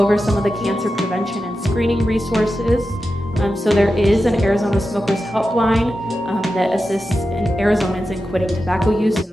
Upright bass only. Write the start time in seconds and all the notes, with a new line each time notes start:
Already playing: A#1
0.17 C2
0.29 A#1
1.66 F1
2.89 G1
3.03 F1
3.71 F1
4.39 A#1
5.63 C2
5.75 A#1
7.12 F1
8.35 G1
8.48 F1
9.17 F1